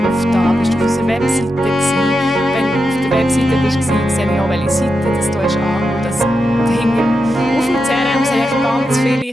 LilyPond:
<<
  \new Staff \with { instrumentName = "Grand piano" } { \time 4/4 \key bes \minor \tempo 4 = 78 <ges des' bes'>8 <ges des' ees'>8 <ges des' bes'>8 <des ges bes'>8 <ges des' bes'>8 <ges des' bes'>8 <ges des' bes'>8 <des ges bes'>8 | <des f c''>8 <des f c''>8 <f des' c''>8 <f des' f'>8 <f des' des''>8 <f des' bes'>8 <f des' c''>8 <f des' f'>8 | <bes des' c''>8 <bes des' ees'>8 <bes des' ees'>8 <des bes f'>8 <bes des' c''>8 <bes des' c''>8 <bes des' c''>8 <des bes aes'>8 | }
  \new Staff \with { instrumentName = "Grand piano" } { \clef bass \time 4/4 \key bes \minor <ges,, ges,>1 | <f,, f,>1 | <bes,, bes,>1 | }
  \new Staff \with { instrumentName = "Cello" } { \time 4/4 \key bes \minor bes4. c'8 des'4. c'8 | c'4 aes4 aes4 aes4 | bes4. c'8 des'4. c'8 | }
  \new Staff \with { instrumentName = "Tonewheel organ" } { \time 4/4 \key bes \minor ges'1 | <f, f'>1 | bes'1 | }
  \new Staff \with { instrumentName = "Tonewheel organ" } { \clef bass \time 4/4 \key bes \minor << { bes1 | aes1~ | aes1 | } \\ { des1~ | des1~ | des1 | } >> }
>>